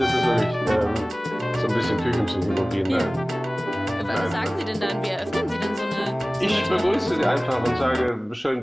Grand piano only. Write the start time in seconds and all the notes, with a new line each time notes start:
0.16 G3 A3 D4 G4
0.59 G3 A3 D4 F#4
0.95 G3 A3 D4 F#4
1.30 G3 A3 D4 F#4
1.75 G3 A3 D4 A4
2.11 G#3 C4 D#4 G4
2.48 G#3 C4 D#4 F4
2.91 G#3 C4 D4 F4
3.28 B3 D4 E4 F#4
3.65 B3 D4 E4 G4
4.09 B3 D4 E4 F#4
4.45 A#3 D4 F4 A4
4.81 A#3 D4 F4 G4
5.25 A#3 D4 E4 G4
5.61 A3 C4 E4 G4
5.97 A3 C4 E4 G4
6.42 A3 C4 E4 G4
6.78 A3 C4 E4 F#4
7.15 A3 C4 E4 F#4
7.58 A3 C4 D#4 F#4
7.93 G3 A3 D4 F#4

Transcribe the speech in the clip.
Das ist wirklich ähm, so ein bisschen Küchenpsychologie. Nein. Was Nein, sagen man- Sie denn dann? Wie eröffnen Sie denn so eine, so eine Ich begrüße Sie einfach und sage, schön,